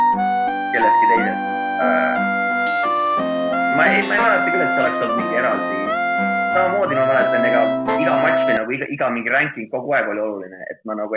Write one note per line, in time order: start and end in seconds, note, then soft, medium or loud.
0.00 0.11 G2 medium
0.00 1.14 B3 medium
0.00 0.45 D4 soft
0.00 0.10 A#5 medium
0.12 1.13 G2 medium
0.17 0.50 F#5 medium
0.47 1.14 D4 medium
0.47 0.85 G5 medium
0.82 1.17 F4 medium
0.82 1.15 A#5 loud
1.15 2.15 G2 medium
1.15 1.80 B3 medium
1.15 1.47 D4 soft
1.15 2.84 F4 medium
1.15 2.18 G5 loud
1.48 2.49 D4 medium
1.81 2.49 B3 medium
2.16 3.12 G2 medium
2.16 2.86 F5 medium
2.50 2.66 B3 medium
2.66 3.16 D4 soft
2.84 3.13 F4 medium
2.84 3.21 D5 medium
3.17 4.17 F2 medium
3.17 3.83 A3 medium
3.17 3.50 C4 medium
3.17 4.83 F4 medium
3.17 3.55 D#5 medium
3.50 4.52 C4 medium
3.50 3.85 F5 medium
3.85 4.01 G3 medium
3.85 4.00 G5 medium
4.01 5.17 A3 soft
4.18 5.16 F2 medium
4.18 4.25 A#4 medium
4.18 4.24 D5 medium
4.18 4.88 F5 medium
4.52 5.18 C4 medium
4.84 5.17 F4 medium
4.84 5.08 D#5 medium
5.09 5.21 D5 medium
5.17 6.17 F2 medium
5.17 5.84 A3 medium
5.17 5.50 C4 medium
5.17 7.15 F4 medium
5.17 5.86 D#5 medium
5.52 7.15 C4 medium
5.85 7.15 A3 medium
5.85 6.82 F5 medium
6.18 6.51 G2 medium
6.51 6.84 A2 medium
6.84 7.18 A#2 medium
6.84 7.83 E5 medium
7.19 8.18 C3 medium
7.19 7.84 A#3 medium
7.19 7.52 C4 medium
7.19 8.57 E4 medium
7.53 8.53 C4 medium
7.85 8.57 A#3 medium
7.85 7.95 A4 medium
7.85 7.94 C5 medium
7.85 8.57 E5 loud
8.19 8.57 C3 medium